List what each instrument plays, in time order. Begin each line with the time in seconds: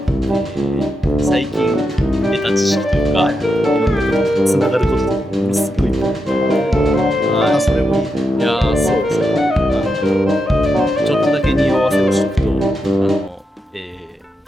0.07 tuba C2, kick
0.21 snare
0.29 euphonium G3 D#4
0.33 snare
0.44 snare
0.55 tuba C#2, snare
0.78 euphonium G3 D#4, snare
1.03 tuba D2, kick
1.17 snare
1.25 euphonium F#3 D4
1.29 snare
1.41 snare
1.52 tuba A1, alto saxophone A4, snare
1.66 snare
1.73 euphonium F#3 D4, alto saxophone F#4, snare
1.88 snare
1.98 tuba C2, alto saxophone D#4, kick
2.11 snare
2.22 euphonium G3 D#4, alto saxophone G4, snare
2.34 snare
2.47 tuba G2, snare
2.68 euphonium G3 D#4, alto saxophone D5, snare
2.77 alto saxophone C5
2.84 alto saxophone D5
2.93 tuba D2, kick
3.04 snare
3.14 euphonium F#3 D4, snare
3.28 snare
3.39 tuba A1, snare
3.43 alto saxophone A#4
3.63 euphonium F#3 D4, alto saxophone A4, snare
3.87 tuba C2, alto saxophone G4, kick
3.99 snare
4.11 euphonium G3 D#4, alto saxophone A#4, snare
4.24 snare
4.34 tuba G2, snare
4.59 euphonium G3 D#4, alto saxophone A4, snare
4.68 alto saxophone A#4
4.76 alto saxophone A4
4.83 tuba C2, kick
4.96 snare
5.07 euphonium G3 D#4, snare
5.31 tuba G2, snare
5.54 euphonium G3 D#4, snare
5.76 tuba C2, kick
5.92 snare
6.00 euphonium G3 D#4, snare
6.13 snare
6.25 tuba C2, alto saxophone C5, snare
6.48 euphonium G3 D#4, alto saxophone A#4, snare
6.73 tuba D2, alto saxophone A4, kick
6.84 snare
6.94 euphonium F#3, alto saxophone C5, snare
6.99 euphonium D4
7.09 snare
7.20 tuba A1, snare
7.42 euphonium F#3 D4, alto saxophone D5, snare
7.68 tuba C2, kick
7.90 euphonium G3 D#4, snare
8.03 snare
8.14 tuba C2, snare
8.35 euphonium G3 D#4, alto saxophone A#4, snare
8.58 alto saxophone C5, kick
8.62 tuba D2
8.73 alto saxophone D5
8.84 euphonium F#3 D4, snare
8.88 alto saxophone C5
9.03 alto saxophone A#4
9.10 tuba A1, snare
9.21 alto saxophone D5, snare
9.30 euphonium F#3 D4, snare
9.37 alto saxophone F#5
9.51 alto saxophone D#5
9.56 tuba C2, kick
9.70 alto saxophone D5, snare
9.78 euphonium G3 D#4, snare
9.86 alto saxophone C5
9.93 snare
10.03 tuba G2, alto saxophone A#4, snare
10.25 euphonium G3 D#4, alto saxophone C5, snare
10.47 tuba D2, alto saxophone D#5, kick
10.62 alto saxophone D5, snare
10.74 euphonium F#3 D4, snare
10.79 alto saxophone C5
10.86 snare
10.96 tuba A1, alto saxophone D5, snare
11.13 alto saxophone D#5
11.20 euphonium F#3 D4, snare
11.26 alto saxophone D5
11.44 tuba C2, alto saxophone C5, kick
11.57 alto saxophone D5, snare
11.67 euphonium G3 D#4, snare
11.74 alto saxophone D#5
11.90 tuba G2, alto saxophone D5, snare
12.08 alto saxophone C5
12.13 euphonium G3 D#4, snare
12.37 tuba C2, kick
12.60 euphonium G3 D#4, snare
12.74 snare
12.83 tuba G2, snare
13.07 euphonium G3 D#4, snare